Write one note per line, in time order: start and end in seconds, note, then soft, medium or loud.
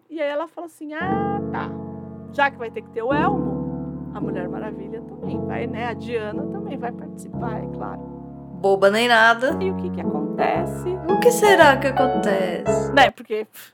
1.00 3.14 F#2 medium
1.00 3.16 C#3 soft
1.08 3.14 E3 soft
1.08 3.20 A3 medium
3.11 5.25 D2 medium
3.11 4.20 D3 soft
3.15 4.21 E3 medium
3.15 5.28 F#3 soft
3.20 4.23 B3 soft
3.20 5.30 C4 medium
4.21 5.27 D3 soft
4.21 5.28 E3 soft
4.21 5.28 A3 soft
4.21 5.29 B3 soft
5.23 7.36 F#2 soft
5.23 7.36 C#3 soft
5.30 6.31 E3 soft
5.30 6.34 A3 medium
6.32 7.38 E3 soft
6.32 7.39 F#3 soft
6.32 7.40 A3 soft
7.33 9.47 C#2 soft
7.33 9.49 C#3 soft
7.41 9.51 F3 soft
7.41 9.52 B3 soft
9.50 9.96 F#2 medium
9.50 9.96 F#3 medium
10.03 10.40 E3 soft
10.03 10.40 F#3 soft
10.03 10.40 G#3 soft
10.03 10.40 A3 medium
10.38 11.40 G#4 medium
10.38 11.40 A4 soft
10.38 11.10 E5 medium
10.55 11.01 C#2 medium
11.08 11.45 E3 medium
11.08 11.45 F#3 soft
11.08 11.46 G#3 soft
11.08 11.46 A3 medium
11.08 11.41 G#5 medium
11.44 11.98 C#5 medium
11.44 12.46 E5 medium
11.44 11.93 A5 loud
11.61 12.07 C#2 medium
11.97 12.66 A4 medium
11.97 12.99 C#5 medium
11.97 12.45 F#5 medium
12.14 12.51 E3 soft
12.14 12.51 F#3 soft
12.14 12.51 G#3 soft
12.14 12.51 A3 medium
12.66 13.09 C#2 medium
12.66 13.09 G#4 medium
12.66 13.09 A4 medium
12.66 12.74 E5 medium
13.00 13.09 D5 medium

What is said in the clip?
E aí ela fala assim: ah, tá. Já que vai ter que ter o Elmo, a Mulher Maravilha também vai, né? A Diana também vai participar, é claro. Boba nem nada. E o que que acontece? O que será que acontece? Né, porque,